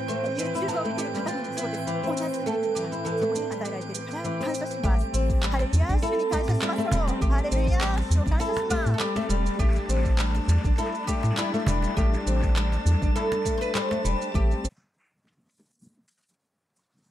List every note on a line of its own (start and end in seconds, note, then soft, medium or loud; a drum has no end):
0.00 4.80 A2 medium
0.00 4.80 E3 medium
0.00 4.80 C4 medium
0.00 4.80 B4 medium
0.00 4.85 G5 medium
0.08 0.24 A3 medium
0.08 0.36 C5 medium
0.08 shaker soft
0.25 shaker soft
0.38 0.53 E3 medium
0.38 0.68 B4 medium
0.38 shaker medium
0.55 0.67 E4 medium
0.55 shaker soft
0.68 0.83 E3 medium
0.68 0.96 A4 medium
0.68 shaker soft
0.85 0.97 A3 medium
0.85 shaker soft
0.98 1.07 D4 medium
0.98 1.28 G4 medium
0.98 shaker medium
1.14 1.27 G3 medium
1.14 shaker soft
1.27 1.56 F4 medium
1.27 shaker soft
1.44 shaker soft
1.57 2.12 E4 medium
1.57 shaker medium
1.74 shaker soft
1.87 2.02 E3 medium
1.87 shaker soft
2.03 2.45 C4 medium
2.03 shaker soft
2.17 shaker medium
2.33 shaker soft
2.46 2.61 A3 medium
2.46 2.75 A4 loud
2.46 shaker soft
2.63 shaker soft
2.75 2.90 E3 medium
2.75 2.83 G4 medium
2.75 shaker medium
2.92 3.04 E4 medium
2.92 shaker soft
3.05 3.21 E3 medium
3.05 3.64 A4 loud
3.05 shaker soft
3.21 3.34 A3 medium
3.21 shaker soft
3.35 3.44 D4 medium
3.35 shaker medium
3.51 3.64 G3 medium
3.51 shaker soft
3.65 4.50 G4 medium
3.65 shaker soft
3.81 shaker soft
3.95 shaker medium
4.11 shaker soft
4.24 4.40 E3 medium
4.24 shaker soft
4.40 4.82 C4 medium
4.40 shaker soft
4.54 shaker medium
4.71 shaker soft
4.83 5.03 A1 loud
4.83 14.69 G3 medium
4.83 4.99 A3 medium
4.83 14.69 A3 medium
4.83 9.58 C4 medium
4.83 6.02 G4 medium
4.83 14.69 A5 medium
4.83 kick loud
4.83 shaker soft
5.01 shaker soft
5.13 5.65 A1 medium
5.13 5.42 C4 medium
5.13 shaker medium
5.30 kick medium
5.30 shaker soft
5.43 5.59 G3 medium
5.43 clap loud
5.43 shaker soft
5.59 cajon slap medium
5.59 shaker soft
5.73 5.83 E2 loud
5.73 shaker medium
5.89 5.97 A1 medium
5.89 5.97 D4 medium
5.89 kick loud
5.89 shaker soft
6.02 6.18 E4 medium
6.02 6.32 A4 loud
6.02 shaker soft
6.19 shaker soft
6.32 6.61 A3 loud
6.32 6.63 G4 medium
6.32 kick medium
6.32 shaker medium
6.48 6.57 A2 medium
6.48 cajon slap medium
6.48 shaker soft
6.62 6.77 G3 medium
6.62 7.05 E4 medium
6.62 clap loud
6.62 shaker soft
6.78 6.86 A3 loud
6.78 shaker soft
6.91 7.11 E1 loud
6.91 7.20 G3 medium
6.91 cajon bass medium
6.91 shaker medium
7.08 cajon slap medium
7.08 shaker soft
7.21 7.41 A1 loud
7.21 7.37 A3 medium
7.21 8.39 G4 loud
7.21 kick loud
7.21 shaker soft
7.38 shaker soft
7.51 8.02 A1 medium
7.51 7.79 C4 medium
7.51 shaker medium
7.67 kick loud
7.67 shaker soft
7.81 7.96 G3 medium
7.81 clap loud
7.81 shaker soft
7.98 cajon slap medium
7.98 shaker soft
8.10 8.20 E2 medium
8.10 shaker medium
8.26 8.35 A1 loud
8.26 8.34 D4 medium
8.26 kick loud
8.26 cajon slap soft
8.26 shaker soft
8.40 8.56 E4 medium
8.40 8.68 A4 loud
8.40 shaker medium
8.57 cajon slap medium
8.57 shaker soft
8.70 8.98 A3 loud
8.70 8.93 G4 loud
8.70 kick medium
8.70 shaker medium
8.86 8.94 A2 medium
8.86 shaker soft
8.94 8.99 A4 medium
9.00 9.15 G3 medium
9.00 9.42 G4 medium
9.00 clap loud
9.00 shaker soft
9.16 9.24 A3 loud
9.16 cajon slap medium
9.16 shaker soft
9.29 9.48 E1 loud
9.29 9.58 G3 loud
9.29 shaker medium
9.46 shaker soft
9.59 9.78 A1 loud
9.59 9.74 A3 medium
9.59 14.34 D4 medium
9.59 10.78 G4 loud
9.59 kick loud
9.59 shaker soft
9.76 shaker soft
9.88 10.40 A1 medium
9.88 10.17 C4 medium
9.88 shaker medium
10.05 kick loud
10.05 shaker soft
10.19 10.34 G3 medium
10.19 clap loud
10.19 shaker soft
10.35 cajon slap medium
10.35 shaker soft
10.48 10.58 E2 loud
10.48 shaker medium
10.64 10.73 A1 loud
10.64 10.72 D4 medium
10.64 kick loud
10.64 shaker soft
10.78 10.94 E4 medium
10.78 10.86 A4 loud
10.78 shaker medium
10.95 shaker soft
11.07 11.36 A3 loud
11.07 11.35 G4 loud
11.07 kick medium
11.07 shaker medium
11.23 11.32 A2 medium
11.23 cajon slap medium
11.23 shaker soft
11.37 11.53 G3 medium
11.37 11.80 E4 medium
11.37 clap loud
11.37 shaker medium
11.54 11.61 A3 loud
11.54 shaker soft
11.67 11.86 E1 loud
11.67 11.96 G3 loud
11.67 cajon bass loud
11.67 shaker medium
11.82 cajon slap medium
11.82 shaker soft
11.97 12.16 A1 loud
11.97 12.12 A3 medium
11.97 13.15 G4 loud
11.97 kick loud
11.97 shaker soft
12.14 shaker soft
12.26 12.77 A1 medium
12.26 12.55 C4 medium
12.26 shaker medium
12.43 kick loud
12.43 shaker soft
12.56 12.72 G3 medium
12.56 clap loud
12.56 shaker soft
12.72 cajon slap medium
12.72 shaker soft
12.86 12.96 E2 loud
12.86 shaker medium
13.02 13.10 A1 loud
13.02 13.10 D4 medium
13.02 kick loud
13.02 cajon slap soft
13.02 shaker soft
13.15 13.31 E4 medium
13.15 13.57 A4 loud
13.15 shaker soft
13.32 cajon slap medium
13.32 shaker soft
13.45 13.73 A3 loud
13.45 kick medium
13.45 shaker medium
13.57 13.75 B4 loud
13.57 13.61 C5 medium
13.62 shaker soft
13.75 13.90 G3 medium
13.75 14.18 C5 loud
13.75 clap loud
13.75 shaker soft
13.91 13.99 A3 loud
13.91 cajon slap medium
13.91 shaker soft
14.04 14.15 E1 medium
14.04 14.33 G3 loud
14.04 shaker medium
14.22 shaker soft
14.34 14.54 A1 loud
14.34 14.50 A3 medium
14.34 14.69 C4 medium
14.34 14.69 G4 loud
14.34 kick loud
14.34 shaker soft
14.51 shaker soft
14.64 14.69 A1 medium
14.64 14.69 C4 medium
14.64 shaker medium